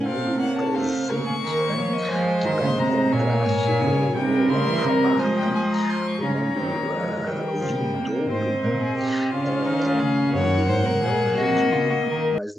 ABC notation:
X:1
M:6/8
L:1/16
Q:3/8=58
K:Bbm
V:1 name="Violin"
f2 g =a f2 d'6 | a2 c'2 b2 a6 | =g2 c'2 b2 a g a b c' d' | b6 =g6 |
e6 f6 | [K:Ebdor] g6 e6 |]
V:2 name="Violin"
=A2 d2 c2 B _A B c d e | c6 d6 | B6 c6 | d6 B6 |
c2 B A =G2 F2 E F A2 | [K:Ebdor] d2 c B A2 G2 F G B2 |]
V:3 name="Viola"
C2 B,2 =A,2 B,6 | A,6 B,6 | =G,6 F,6 | D2 C B, A,2 =G,2 F, G, B,2 |
C6 D6 | [K:Ebdor] B,12 |]
V:4 name="Cello" clef=bass
C,6 D,2 E,2 F,2 | F,2 E, D, C,2 B,,2 A,, B,, D,2 | C,2 D, =E, C,2 A,6 | D,2 E,2 F,2 E,2 D,2 C,2 |
A,,2 B,,2 C,2 D,2 E,2 D,2 | [K:Ebdor] G,,2 A,,2 B,,2 C,2 D,2 E,2 |]